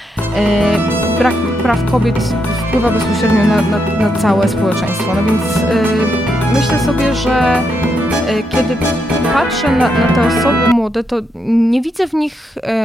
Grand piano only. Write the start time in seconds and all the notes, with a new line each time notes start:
0.18 E3 E4 E5
0.46 A3 A4 B4
0.60 E3 E4 E5
0.87 A3 A4 B4
1.03 A3 A4 B4
1.16 E3 E4 E5
1.43 G#3 G#4 B4
1.72 E3 E4 E5
2.01 G#3 G#4 B4
2.30 E3 E4 E5
2.44 E3 E4 E5
2.73 A3 A4 B4
2.86 E3 E4 E5
3.16 A3 A4 B4
3.29 A3 A4 B4
3.44 E3 E4 E5
3.71 G#3 G#4 B4
3.99 E3 E4 E5
4.28 G#3 G#4 B4
4.56 E3 E4 E5
4.71 E3 E4 E5
4.99 A3 A4 B4
5.13 E3 E4 E5
5.41 A3 A4 B4
5.56 A3 A4 B4
5.70 E3 E4 E5
5.99 G#3 G#4 B4
6.28 E3 E4 E5
6.55 G#3 G#4 B4
6.84 E3 E4 E5
6.98 E3 E4 E5
7.26 A3 A4 B4
7.41 E3 E4 E5
7.68 A3 A4 B4
7.83 A3 A4 B4
7.97 E3 E4 E5
8.11 D4 E4 G#4
8.53 D4 E4 G#4
8.81 D4 E4 G#4
9.10 D4 E4 G#4
9.24 E3 E4 E5
9.39 A3 A4 B4
9.67 A3 A4 B4
9.95 E3 E4 E5
10.23 E3 E4 E5
10.51 G#3 G#4 B4